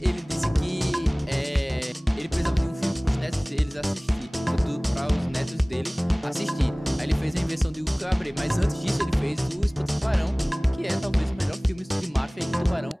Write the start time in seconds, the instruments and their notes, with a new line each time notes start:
Already playing: reed electric piano D3 F3 C4 E4
0.06 kick, snare, closed hi-hat, shaker
0.18 closed hi-hat
0.30 analog synth bass A1, reed electric piano D3 F3 C4 E4, open hi-hat, shaker
0.43 analog synth bass A1, closed hi-hat, high woodblock, shaker
0.55 analog synth bass D2, reed electric piano D3 F3 C4 E4, kick, closed hi-hat, shaker
0.69 closed hi-hat
0.81 analog synth bass C2, open hi-hat, shaker
0.94 analog synth bass D2, closed hi-hat, high woodblock, shaker
1.06 analog synth bass D2, kick, snare, closed hi-hat, shaker
1.19 closed hi-hat
1.31 analog synth bass C2, open hi-hat, shaker
1.44 closed hi-hat, shaker
1.56 kick, closed hi-hat, shaker
1.70 analog synth bass D2, closed hi-hat
1.82 open hi-hat, shaker
1.95 closed hi-hat, shaker
2.07 kick, snare, closed hi-hat, shaker
2.20 closed hi-hat
2.31 analog synth bass D1, reed electric piano D3 F3 C4 E4, open hi-hat, shaker
2.45 analog synth bass C2, closed hi-hat, high woodblock, shaker
2.56 analog synth bass C2, reed electric piano C3 G3 B3 E4, kick, closed hi-hat, shaker
2.82 analog synth bass G2, open hi-hat, shaker
2.95 analog synth bass C2, closed hi-hat, shaker
3.07 analog synth bass C2, kick, snare, closed hi-hat, shaker
3.33 analog synth bass G1, open hi-hat, shaker
3.46 closed hi-hat, shaker
3.58 kick, closed hi-hat, shaker
3.71 closed hi-hat
3.83 analog synth bass G2, open hi-hat, shaker
3.96 closed hi-hat, shaker
4.09 kick, snare, closed hi-hat, shaker
4.21 closed hi-hat
4.33 analog synth bass F2, reed electric piano C3 F3 A3 E4, open hi-hat, shaker
4.47 analog synth bass F2, closed hi-hat, high woodblock, shaker
4.58 analog synth bass F2, reed electric piano C3 F3 A3 E4, kick, closed hi-hat, shaker
4.84 analog synth bass C2, open hi-hat, shaker
4.97 analog synth bass F2, closed hi-hat, shaker
5.09 analog synth bass F2, kick, snare, closed hi-hat, shaker
5.35 analog synth bass C2, open hi-hat, shaker
5.47 closed hi-hat, shaker
5.60 kick, closed hi-hat, shaker
5.73 analog synth bass F2, closed hi-hat
5.85 open hi-hat, shaker
5.98 analog synth bass F2, closed hi-hat, shaker
6.10 kick, snare, closed hi-hat, shaker
6.23 analog synth bass D3, closed hi-hat
6.35 reed electric piano D3 F3 C4 E4, open hi-hat, shaker
6.48 closed hi-hat, high woodblock, shaker
6.59 analog synth bass D2, reed electric piano D3 F3 C4 E4, kick, closed hi-hat, shaker
6.86 analog synth bass C2, open hi-hat, shaker
6.99 analog synth bass D2, closed hi-hat, shaker
7.11 analog synth bass D2, kick, snare, closed hi-hat, shaker
7.36 analog synth bass C2, open hi-hat, shaker
7.49 closed hi-hat, shaker
7.61 kick, closed hi-hat, shaker
7.74 closed hi-hat
7.87 analog synth bass C2, open hi-hat, shaker
8.00 closed hi-hat, shaker
8.12 kick, snare, closed hi-hat, shaker
8.25 closed hi-hat
8.36 analog synth bass A1, reed electric piano D3 F3 C4 E4, open hi-hat, shaker
8.50 analog synth bass A1, closed hi-hat, high woodblock, shaker
8.61 analog synth bass D2, reed electric piano D3 F3 C4 E4, kick, closed hi-hat, shaker
8.87 analog synth bass C2, open hi-hat, shaker
9.00 analog synth bass D2, closed hi-hat, high woodblock, shaker
9.13 analog synth bass D2, kick, snare, closed hi-hat, shaker
9.38 analog synth bass C2, open hi-hat, shaker
9.51 closed hi-hat, shaker
9.63 kick, closed hi-hat, shaker
9.76 analog synth bass D2, closed hi-hat
9.89 analog synth bass D2, open hi-hat, shaker
10.02 analog synth bass C2, closed hi-hat, shaker
10.14 kick, snare, closed hi-hat, shaker
10.27 closed hi-hat
10.38 analog synth bass D1, reed electric piano D3 F3 C4 E4, open hi-hat, shaker
10.52 closed hi-hat, high woodblock, shaker
10.63 analog synth bass C2, reed electric piano C3 G3 B3 E4, kick, closed hi-hat, shaker
10.90 analog synth bass G2, open hi-hat, shaker
11.02 analog synth bass C2, closed hi-hat, shaker
11.14 analog synth bass C2, kick, snare, closed hi-hat, shaker
11.40 analog synth bass G1, open hi-hat, shaker
11.53 closed hi-hat, shaker
11.65 kick, closed hi-hat, shaker
11.78 closed hi-hat
11.90 analog synth bass G2, open hi-hat, shaker
12.03 closed hi-hat, shaker
12.15 kick, snare, closed hi-hat, shaker
12.28 closed hi-hat
12.40 analog synth bass F2, reed electric piano C3 F3 A3 E4, open hi-hat, shaker
12.53 analog synth bass F2, closed hi-hat, high woodblock, shaker
12.65 analog synth bass F2, reed electric piano C3 F3 A3 E4, kick, closed hi-hat, shaker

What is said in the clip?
ele disse que é, ele precisava de um filme para os netos deles assistir, para os netos dele assistir. Aí ele fez a invenção de Hugo Cabret, mas antes disso ele fez o Espanta Tubarão, que é talvez o melhor filme de máfia e de tubarão